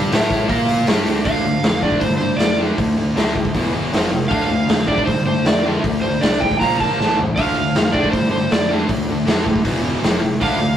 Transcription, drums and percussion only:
0.12 snare, open hi-hat
0.31 kick, open hi-hat
0.49 kick, open hi-hat
0.69 open hi-hat
0.87 snare, open hi-hat
1.06 open hi-hat
1.25 kick, open hi-hat
1.63 snare, open hi-hat
1.82 kick
1.92 kick
2.01 kick, open hi-hat
2.39 snare, open hi-hat
2.78 kick, open hi-hat
3.17 snare, open hi-hat
3.36 kick
3.45 kick
3.55 kick, open hi-hat
3.93 snare, open hi-hat
4.31 kick, open hi-hat
4.69 snare, open hi-hat
4.88 kick
4.98 kick
5.07 kick, open hi-hat
5.45 snare, open hi-hat
5.84 kick, open hi-hat
6.22 snare, open hi-hat
6.42 kick
6.52 kick
6.61 kick, open hi-hat
6.80 kick
7.00 snare
7.19 floor tom
7.38 kick, open hi-hat
7.75 snare, open hi-hat
7.94 kick
8.04 kick
8.13 kick, open hi-hat
8.51 snare, open hi-hat
8.89 kick, open hi-hat
9.27 snare, open hi-hat
9.46 kick
9.56 kick
9.65 kick, open hi-hat
10.03 snare, open hi-hat
10.41 kick, open hi-hat

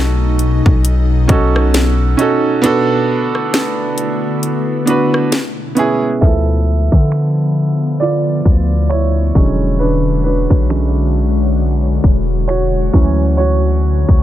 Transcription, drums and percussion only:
0.39 closed hi-hat
0.66 kick
0.85 closed hi-hat
1.29 kick, closed hi-hat
1.56 cross-stick
1.74 snare, closed hi-hat
2.19 closed hi-hat
2.64 closed hi-hat
3.35 cross-stick
3.54 snare, closed hi-hat
3.98 closed hi-hat
4.43 closed hi-hat
4.87 closed hi-hat
5.14 cross-stick
5.32 snare, closed hi-hat
5.77 closed hi-hat
6.22 kick, closed hi-hat
6.92 kick
7.12 finger snap, closed hi-hat
7.56 closed hi-hat
8.01 closed hi-hat
8.45 kick, closed hi-hat
8.90 finger snap, closed hi-hat
9.35 kick
9.80 closed hi-hat
10.50 kick
10.70 finger snap, closed hi-hat
11.14 closed hi-hat
11.59 closed hi-hat
12.04 kick, closed hi-hat
12.49 finger snap, closed hi-hat
12.93 kick
13.38 closed hi-hat
14.09 kick

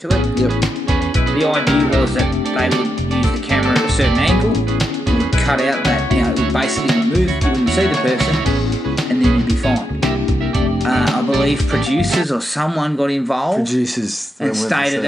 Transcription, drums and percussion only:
0.11 kick, closed hi-hat
0.24 closed hi-hat
0.37 closed hi-hat
0.51 closed hi-hat
0.62 snare, closed hi-hat
0.76 closed hi-hat
0.88 kick, snare, closed hi-hat
1.02 closed hi-hat
1.14 kick, closed hi-hat
1.27 closed hi-hat
1.41 closed hi-hat
1.54 closed hi-hat
1.67 snare, closed hi-hat
1.80 closed hi-hat
1.93 kick, closed hi-hat
2.07 closed hi-hat
2.19 kick, closed hi-hat
2.32 closed hi-hat
2.46 closed hi-hat
2.59 closed hi-hat
2.71 snare, closed hi-hat
2.85 closed hi-hat
2.98 closed hi-hat
3.11 closed hi-hat
3.23 kick, closed hi-hat
3.36 closed hi-hat
3.49 closed hi-hat
3.63 closed hi-hat
3.76 snare, closed hi-hat
3.89 kick, closed hi-hat
4.01 kick, closed hi-hat
4.15 closed hi-hat
4.28 kick, closed hi-hat
4.41 closed hi-hat
4.55 closed hi-hat
4.68 closed hi-hat
4.80 snare, closed hi-hat
4.94 closed hi-hat
5.07 kick, snare, closed hi-hat
5.20 closed hi-hat
5.33 kick, closed hi-hat
5.46 closed hi-hat
5.58 closed hi-hat
5.72 closed hi-hat
5.85 snare, closed hi-hat
5.98 closed hi-hat
6.11 kick, closed hi-hat
6.24 closed hi-hat
6.36 closed hi-hat
6.50 closed hi-hat
6.62 closed hi-hat
6.76 snare, closed hi-hat
6.88 snare, closed hi-hat
7.02 closed hi-hat
7.15 kick, closed hi-hat
7.28 closed hi-hat
7.41 kick, closed hi-hat
7.55 snare, closed hi-hat
7.67 closed hi-hat
7.81 closed hi-hat
7.94 snare, closed hi-hat
8.08 snare, closed hi-hat
8.20 snare, open hi-hat
8.33 snare, closed hi-hat
8.46 kick, closed hi-hat, crash
8.72 closed hi-hat
8.97 snare, closed hi-hat
9.24 kick, closed hi-hat
9.38 snare
9.50 kick, closed hi-hat
9.64 snare
9.76 closed hi-hat
10.03 snare, closed hi-hat
10.28 kick, closed hi-hat
10.55 kick, closed hi-hat
10.81 closed hi-hat
11.07 snare, closed hi-hat
11.34 closed hi-hat
11.48 snare
11.60 kick, closed hi-hat
11.74 snare
11.86 closed hi-hat
12.13 snare, closed hi-hat

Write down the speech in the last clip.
to it. yep. The idea was that they would use the camera at a certain angle, would cut out that you know it would basically remove you wouldn't see the person, and then you'd be fine. Uh, I believe producers or someone got involved Producers and stated, it.